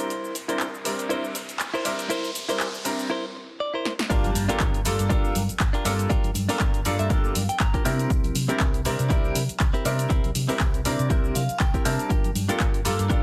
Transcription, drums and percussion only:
0.10 closed hi-hat, shaker
0.24 shaker
0.35 open hi-hat, shaker
0.49 closed hi-hat, shaker
0.60 clap, shaker
0.75 shaker
0.85 open hi-hat, shaker
0.99 closed hi-hat, shaker
1.10 closed hi-hat, shaker
1.24 shaker
1.35 open hi-hat, shaker
1.49 closed hi-hat, shaker
1.60 clap, closed hi-hat, shaker
1.74 shaker
1.85 open hi-hat, shaker
1.99 closed hi-hat, shaker
2.10 closed hi-hat, shaker
2.24 shaker
2.35 open hi-hat, shaker
2.49 closed hi-hat, shaker
2.60 clap, shaker
2.74 shaker
2.85 open hi-hat, shaker
2.99 closed hi-hat, shaker
3.85 snare
3.99 snare
4.10 kick, closed hi-hat, tambourine, shaker
4.24 closed hi-hat, tambourine, low conga, shaker
4.35 open hi-hat, tambourine, low conga, shaker
4.49 closed hi-hat, tambourine, high conga, shaker
4.60 kick, clap, closed hi-hat, tambourine, shaker
4.74 closed hi-hat, tambourine, shaker
4.85 open hi-hat, tambourine, shaker
4.99 closed hi-hat, tambourine, shaker
5.10 kick, closed hi-hat, tambourine, shaker
5.24 tambourine, high conga, shaker
5.35 open hi-hat, tambourine, low conga, shaker
5.49 closed hi-hat, tambourine, shaker
5.60 kick, clap, closed hi-hat, tambourine, shaker
5.74 closed hi-hat, tambourine, shaker
5.85 open hi-hat, tambourine, high conga, shaker
5.99 closed hi-hat, tambourine, shaker
6.10 kick, closed hi-hat, tambourine, shaker
6.24 closed hi-hat, tambourine, low conga, shaker
6.34 open hi-hat, tambourine, low conga, shaker
6.49 open hi-hat, tambourine, high conga, shaker
6.60 kick, clap, closed hi-hat, tambourine, shaker
6.74 closed hi-hat, tambourine, shaker
6.85 open hi-hat, tambourine, shaker
6.98 closed hi-hat, tambourine, shaker
7.10 kick, closed hi-hat, tambourine, shaker
7.24 tambourine, high conga, shaker
7.35 open hi-hat, tambourine, low conga, shaker
7.49 closed hi-hat, tambourine, shaker
7.60 kick, clap, closed hi-hat, tambourine, shaker
7.74 kick, closed hi-hat, tambourine, shaker
7.85 open hi-hat, tambourine, high conga, shaker
7.99 closed hi-hat, tambourine, shaker
8.10 kick, closed hi-hat, tambourine, shaker
8.24 closed hi-hat, tambourine, low conga, shaker
8.35 open hi-hat, tambourine, low conga, shaker
8.49 closed hi-hat, tambourine, high conga, shaker
8.60 kick, clap, closed hi-hat, tambourine, shaker
8.73 closed hi-hat, tambourine, shaker
8.85 open hi-hat, tambourine, shaker
8.99 closed hi-hat, tambourine, shaker
9.10 kick, closed hi-hat, tambourine, shaker
9.24 tambourine, high conga, shaker
9.35 open hi-hat, tambourine, low conga, shaker
9.49 closed hi-hat, tambourine, shaker
9.60 kick, clap, closed hi-hat, tambourine, shaker
9.74 closed hi-hat, tambourine, shaker
9.85 open hi-hat, tambourine, high conga, shaker
9.99 closed hi-hat, tambourine, shaker
10.10 kick, closed hi-hat, tambourine, shaker
10.24 closed hi-hat, tambourine, low conga, shaker
10.35 open hi-hat, tambourine, low conga, shaker
10.49 open hi-hat, tambourine, high conga, shaker
10.60 kick, clap, closed hi-hat, tambourine, shaker
10.74 closed hi-hat, tambourine, shaker
10.85 open hi-hat, tambourine, shaker
10.99 closed hi-hat, tambourine, shaker
11.10 kick, closed hi-hat, tambourine, shaker
11.24 tambourine, high conga, shaker
11.35 open hi-hat, tambourine, low conga, shaker
11.49 closed hi-hat, tambourine, shaker
11.60 kick, clap, closed hi-hat, tambourine, shaker
11.74 kick, closed hi-hat, tambourine, shaker
11.85 open hi-hat, tambourine, high conga, shaker
11.99 closed hi-hat, tambourine, shaker
12.10 kick, closed hi-hat, tambourine, shaker
12.24 closed hi-hat, tambourine, low conga, shaker
12.35 open hi-hat, tambourine, low conga, shaker
12.49 closed hi-hat, tambourine, high conga, shaker
12.60 kick, clap, closed hi-hat, shaker
12.74 closed hi-hat, tambourine, shaker
12.85 open hi-hat, tambourine, shaker
12.99 closed hi-hat, tambourine, shaker
13.09 kick, closed hi-hat, tambourine, shaker

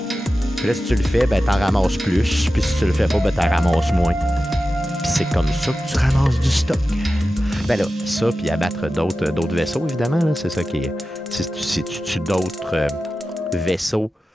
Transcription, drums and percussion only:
0.10 closed hi-hat, struck metal
0.26 kick, closed hi-hat
0.42 closed hi-hat
0.58 closed hi-hat, struck metal
0.73 closed hi-hat
0.97 closed hi-hat
1.05 kick, struck metal
1.21 cross-stick, closed hi-hat
1.37 closed hi-hat
1.52 closed hi-hat, struck metal
1.68 kick, closed hi-hat
1.84 closed hi-hat
2.00 closed hi-hat, struck metal
2.16 closed hi-hat
2.31 closed hi-hat
2.47 kick, closed hi-hat
2.63 struck metal
2.79 closed hi-hat
2.94 closed hi-hat
3.10 kick, closed hi-hat, struck metal
3.26 closed hi-hat
3.42 closed hi-hat
3.58 closed hi-hat
3.63 closed hi-hat
3.68 closed hi-hat
3.73 cross-stick, closed hi-hat
3.79 closed hi-hat
3.84 closed hi-hat
3.89 kick, closed hi-hat
4.05 closed hi-hat
4.21 closed hi-hat
4.29 closed hi-hat
4.37 closed hi-hat
4.44 closed hi-hat
4.52 kick, closed hi-hat, struck metal
4.84 closed hi-hat
4.89 closed hi-hat
4.94 closed hi-hat
5.00 closed hi-hat
5.05 closed hi-hat
5.10 closed hi-hat
5.16 closed hi-hat, struck metal
5.31 kick, closed hi-hat
5.47 struck metal
5.63 struck metal
5.79 closed hi-hat
5.94 kick, closed hi-hat
6.10 closed hi-hat, struck metal
6.26 cross-stick
6.42 closed hi-hat
6.73 kick, closed hi-hat
6.89 closed hi-hat
7.05 struck metal
7.21 closed hi-hat
7.37 closed hi-hat
7.52 kick, closed hi-hat, crash
7.56 kick
7.60 kick
7.64 kick
7.68 closed hi-hat
7.79 closed hi-hat
7.84 closed hi-hat
7.89 closed hi-hat
8.00 closed hi-hat
8.16 closed hi-hat
8.31 closed hi-hat
8.47 closed hi-hat
8.63 closed hi-hat
8.71 closed hi-hat
8.95 closed hi-hat
9.10 closed hi-hat
9.26 closed hi-hat
9.42 closed hi-hat
9.58 closed hi-hat
9.73 closed hi-hat
9.89 closed hi-hat
10.05 closed hi-hat
10.21 closed hi-hat
10.37 closed hi-hat
10.52 closed hi-hat
10.55 closed hi-hat
10.58 closed hi-hat
10.60 closed hi-hat
10.63 closed hi-hat
10.66 closed hi-hat
10.68 closed hi-hat
10.84 closed hi-hat
11.00 closed hi-hat
11.16 closed hi-hat
11.26 closed hi-hat
11.31 closed hi-hat
11.37 closed hi-hat
11.47 closed hi-hat
11.63 closed hi-hat
11.87 closed hi-hat
11.94 closed hi-hat
12.10 closed hi-hat
12.26 closed hi-hat
12.30 closed hi-hat
12.34 closed hi-hat
12.38 closed hi-hat
12.42 closed hi-hat
12.46 closed hi-hat
12.50 closed hi-hat
12.54 closed hi-hat
12.58 closed hi-hat
12.73 closed hi-hat
12.89 closed hi-hat
13.05 closed hi-hat
13.21 closed hi-hat
13.37 closed hi-hat
13.52 closed hi-hat
13.68 closed hi-hat

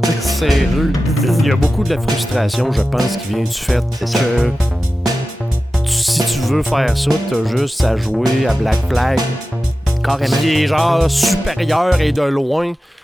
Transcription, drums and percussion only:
0.03 snare, closed hi-hat
0.26 snare
0.49 kick, snare
0.61 high tom
0.72 high tom
0.94 mid tom
1.05 mid tom
1.17 mid tom
1.39 floor tom
1.51 floor tom
1.62 kick, closed hi-hat
1.85 closed hi-hat
2.08 snare, closed hi-hat
2.31 closed hi-hat
2.53 closed hi-hat
2.77 kick, closed hi-hat
3.00 snare, closed hi-hat
3.23 closed hi-hat
3.46 closed hi-hat
3.68 kick, closed hi-hat
3.92 snare, closed hi-hat
4.15 snare, closed hi-hat
4.37 kick, closed hi-hat
4.60 kick, closed hi-hat
4.83 kick, closed hi-hat
5.06 snare, closed hi-hat
5.29 closed hi-hat
5.51 kick, closed hi-hat
5.74 kick, closed hi-hat
5.97 closed hi-hat
6.20 snare, closed hi-hat
6.42 closed hi-hat
6.65 closed hi-hat
6.88 kick, closed hi-hat
7.10 snare, closed hi-hat
7.34 closed hi-hat
7.57 closed hi-hat
7.79 kick, closed hi-hat
8.03 closed hi-hat
8.26 snare, closed hi-hat
8.49 kick, snare, closed hi-hat
8.72 kick, snare, closed hi-hat
8.95 kick, snare, closed hi-hat
9.17 snare, closed hi-hat
9.41 closed hi-hat
9.64 kick, closed hi-hat
9.86 kick, closed hi-hat
10.10 closed hi-hat
10.32 snare, closed hi-hat
10.55 closed hi-hat
10.78 closed hi-hat
11.01 kick, closed hi-hat
11.23 snare, closed hi-hat
11.46 closed hi-hat
11.69 closed hi-hat
11.92 kick, closed hi-hat

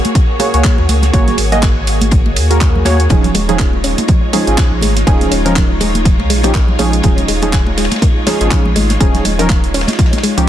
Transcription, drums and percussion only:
0.05 closed hi-hat, high conga
0.15 kick, closed hi-hat, ride, muted conga
0.40 open hi-hat, ride, muted conga
0.54 closed hi-hat
0.64 kick, snare, clap, closed hi-hat, ride
0.78 muted conga
0.89 open hi-hat, ride, high conga
1.02 snare, closed hi-hat, muted conga
1.13 kick, closed hi-hat, ride
1.28 snare, closed hi-hat, low conga
1.38 open hi-hat, ride, muted conga
1.52 snare, closed hi-hat, low conga
1.62 kick, snare, clap, closed hi-hat, ride, muted conga
1.87 open hi-hat, ride
2.01 closed hi-hat, muted conga, high conga
2.11 kick, closed hi-hat, ride
2.26 ride, muted conga
2.36 open hi-hat, ride
2.51 closed hi-hat
2.61 kick, clap, closed hi-hat, ride, muted conga
2.75 low conga
2.85 snare, open hi-hat, ride, muted conga, high conga
3.00 closed hi-hat
3.09 kick, closed hi-hat, ride, muted conga
3.24 closed hi-hat, low conga
3.35 open hi-hat, ride, muted conga
3.49 closed hi-hat, low conga
3.59 kick, snare, clap, closed hi-hat, ride
3.73 muted conga
3.84 open hi-hat, ride
3.98 closed hi-hat, muted conga, high conga
4.08 kick, closed hi-hat, ride
4.33 open hi-hat, ride, muted conga
4.47 closed hi-hat
4.57 kick, snare, clap, closed hi-hat, ride, muted conga
4.81 open hi-hat, ride, high conga
4.97 snare, closed hi-hat, muted conga
5.07 kick, closed hi-hat, ride
5.21 snare, closed hi-hat, muted conga
5.31 open hi-hat, ride
5.45 snare, closed hi-hat, low conga
5.55 kick, snare, clap, closed hi-hat, ride, muted conga
5.80 open hi-hat, ride, muted conga
5.95 closed hi-hat, high conga
6.05 kick, closed hi-hat, ride
6.19 ride, muted conga
6.30 open hi-hat, ride
6.44 closed hi-hat, ride, muted conga
6.54 kick, snare, clap, closed hi-hat, ride
6.68 low conga
6.79 open hi-hat, ride, muted conga, high conga
6.93 closed hi-hat
7.03 kick, closed hi-hat, ride, muted conga
7.17 closed hi-hat, low conga
7.28 open hi-hat, ride
7.42 closed hi-hat, muted conga, low conga
7.53 kick, snare, clap, closed hi-hat, ride
7.67 muted conga
7.77 snare, open hi-hat, ride
7.85 snare, ride
7.91 snare, closed hi-hat, ride, high conga
7.96 snare, ride
8.02 kick, closed hi-hat, ride, muted conga
8.27 snare, open hi-hat, ride, muted conga
8.41 closed hi-hat
8.51 kick, snare, clap, closed hi-hat, ride
8.65 muted conga
8.76 open hi-hat, ride, high conga
8.90 snare, closed hi-hat, muted conga
9.00 kick, closed hi-hat, ride
9.14 snare, closed hi-hat, low conga
9.25 open hi-hat, ride, muted conga
9.38 snare, closed hi-hat, low conga
9.49 kick, snare, clap, closed hi-hat, ride, muted conga
9.64 closed hi-hat
9.74 open hi-hat, ride
9.81 snare, ride
9.88 snare, closed hi-hat, ride, muted conga, high conga
9.93 snare, ride
9.99 kick, snare, closed hi-hat, ride
10.06 snare, ride
10.13 closed hi-hat, ride, muted conga
10.18 snare, ride
10.23 open hi-hat, ride
10.38 closed hi-hat

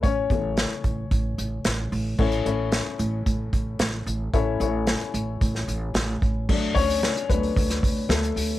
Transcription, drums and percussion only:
0.04 kick, closed hi-hat
0.30 kick, closed hi-hat
0.57 snare, closed hi-hat
0.84 kick, closed hi-hat
1.11 kick, closed hi-hat
1.38 closed hi-hat
1.65 snare, closed hi-hat
1.93 open hi-hat
2.19 kick, crash
2.32 closed hi-hat
2.46 closed hi-hat
2.72 snare, closed hi-hat
2.99 closed hi-hat
3.26 kick, closed hi-hat
3.53 kick, closed hi-hat
3.79 snare, closed hi-hat
4.07 closed hi-hat
4.34 kick, closed hi-hat
4.61 closed hi-hat
4.87 snare, closed hi-hat
5.01 closed hi-hat
5.14 closed hi-hat
5.41 kick, closed hi-hat
5.55 snare
5.68 closed hi-hat
5.94 snare, closed hi-hat
6.22 kick, closed hi-hat
6.49 kick, crash
6.62 open hi-hat
6.75 kick, hi-hat pedal, open hi-hat
6.90 hi-hat pedal, open hi-hat
7.03 snare, hi-hat pedal, open hi-hat
7.16 hi-hat pedal
7.29 kick, hi-hat pedal, open hi-hat
7.43 open hi-hat
7.56 kick, hi-hat pedal, open hi-hat
7.70 snare, hi-hat pedal
7.83 kick, hi-hat pedal, open hi-hat
7.96 open hi-hat
8.10 snare, hi-hat pedal, open hi-hat
8.23 hi-hat pedal
8.37 hi-hat pedal, open hi-hat
8.51 open hi-hat

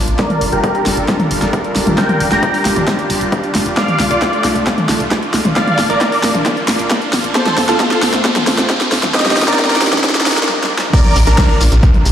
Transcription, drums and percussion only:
0.08 closed hi-hat
0.19 kick, snare, closed hi-hat
0.30 closed hi-hat, mid tom
0.41 open hi-hat
0.52 closed hi-hat
0.64 kick, closed hi-hat
0.75 closed hi-hat
0.86 snare, open hi-hat
0.97 closed hi-hat
1.08 kick, snare, closed hi-hat
1.20 closed hi-hat, mid tom
1.31 open hi-hat
1.42 snare, closed hi-hat
1.53 kick, closed hi-hat
1.64 closed hi-hat
1.76 snare, open hi-hat
1.87 closed hi-hat, mid tom
1.98 kick, snare, closed hi-hat
2.09 closed hi-hat, mid tom
2.20 open hi-hat
2.32 snare, closed hi-hat
2.43 kick, closed hi-hat
2.54 open hi-hat
2.65 snare, open hi-hat
2.76 closed hi-hat, mid tom
2.87 kick, snare, closed hi-hat
2.99 closed hi-hat
3.10 open hi-hat
3.21 closed hi-hat
3.32 kick, closed hi-hat
3.44 closed hi-hat
3.55 snare, open hi-hat
3.66 closed hi-hat
3.77 kick, snare, closed hi-hat
3.88 closed hi-hat, mid tom
3.99 snare, open hi-hat
4.11 closed hi-hat
4.22 kick, snare, closed hi-hat
4.33 closed hi-hat
4.44 snare, open hi-hat
4.56 closed hi-hat
4.67 kick, snare, closed hi-hat
4.78 closed hi-hat, mid tom
4.89 snare, open hi-hat
5.00 closed hi-hat
5.11 kick, snare, closed hi-hat
5.23 closed hi-hat
5.34 snare, open hi-hat
5.45 closed hi-hat, mid tom
5.56 kick, snare, closed hi-hat
5.67 closed hi-hat, mid tom
5.79 snare, open hi-hat
5.90 closed hi-hat
6.01 kick, snare, closed hi-hat
6.12 open hi-hat
6.23 snare, open hi-hat
6.35 closed hi-hat, mid tom
6.46 kick, snare, closed hi-hat
6.57 closed hi-hat
6.68 snare, open hi-hat
6.79 closed hi-hat
6.90 kick, snare, closed hi-hat
7.02 closed hi-hat
7.13 snare, open hi-hat
7.24 closed hi-hat
7.35 kick, snare, closed hi-hat
7.46 snare, closed hi-hat, mid tom
7.58 snare, open hi-hat
7.69 snare, closed hi-hat
7.80 kick, snare, closed hi-hat
7.91 snare, closed hi-hat
8.02 snare, open hi-hat
8.14 snare, closed hi-hat
8.25 kick, snare, closed hi-hat
8.36 snare, closed hi-hat, mid tom
8.47 snare, open hi-hat
8.58 snare, closed hi-hat
8.70 kick, snare, closed hi-hat
8.81 snare, closed hi-hat
8.92 snare, open hi-hat
9.03 snare, closed hi-hat, mid tom
9.14 kick, snare, closed hi-hat
9.20 snare
9.26 snare, closed hi-hat, mid tom
9.31 snare
9.37 snare, open hi-hat
9.42 snare
9.48 snare, closed hi-hat
9.54 snare
9.59 kick, snare, closed hi-hat
9.65 snare
9.70 snare, open hi-hat
9.76 snare
9.81 snare, open hi-hat
9.87 snare
9.93 snare, closed hi-hat, mid tom
9.98 snare
10.04 kick, snare, closed hi-hat
10.09 snare
10.15 snare, closed hi-hat
10.21 snare
10.26 snare, open hi-hat
10.32 snare
10.37 snare, closed hi-hat
10.43 snare
10.49 snare
10.64 snare
10.78 snare
10.93 kick, closed hi-hat, crash, shekere
11.05 closed hi-hat, mid tom
11.16 open hi-hat, shekere
11.27 closed hi-hat, shekere
11.38 kick, snare, closed hi-hat, shekere
11.49 closed hi-hat
11.61 open hi-hat, shekere
11.72 closed hi-hat, shekere
11.83 kick, closed hi-hat, shekere
11.94 closed hi-hat, mid tom
12.05 open hi-hat, shekere

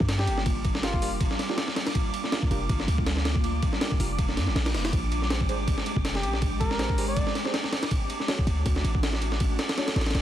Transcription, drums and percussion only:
0.00 kick
0.09 snare, ride
0.19 snare
0.27 ride
0.38 snare
0.46 kick, ride
0.65 kick, ride
0.75 snare
0.83 snare, ride
0.94 kick
1.02 open hi-hat
1.21 kick, ride
1.31 snare
1.39 snare, ride
1.49 snare
1.58 snare, ride
1.68 snare
1.76 snare, ride
1.87 snare, ride
1.95 kick, ride
2.14 ride
2.24 snare
2.32 snare, ride
2.43 kick
2.51 ride
2.69 kick, ride
2.80 snare
2.88 ride
2.98 kick
3.06 snare, ride
3.17 snare
3.25 snare, ride
3.36 kick
3.44 ride
3.62 kick, ride
3.73 snare
3.81 snare, ride
3.91 kick
4.00 open hi-hat
4.19 kick, ride
4.29 snare
4.37 snare, ride
4.47 snare
4.56 snare, ride
4.66 snare, ride
4.75 snare, ride
4.85 snare, ride
4.93 kick, ride
5.12 ride
5.22 snare
5.30 snare, ride
5.41 kick
5.49 ride
5.68 kick, ride
5.78 snare
5.86 ride
5.96 kick
6.05 snare, ride
6.15 snare
6.23 ride
6.33 snare
6.42 kick, ride
6.61 kick, ride
6.71 snare
6.79 snare, ride
6.90 kick
6.98 open hi-hat
7.17 kick, ride
7.27 snare
7.35 snare, ride
7.45 snare
7.54 snare, ride
7.64 snare
7.73 snare, ride
7.83 snare, ride
7.91 kick, ride
8.10 ride
8.20 snare
8.28 snare, ride
8.39 kick
8.47 ride
8.66 kick, ride
8.76 snare
8.85 ride
8.95 kick
9.03 snare, ride
9.13 snare
9.22 ride
9.32 snare
9.40 kick, ride
9.59 snare, ride
9.69 snare, ride
9.78 snare, ride
9.88 snare, ride
9.96 snare, ride
10.01 snare, ride
10.06 snare, ride
10.11 snare, ride
10.15 snare, ride

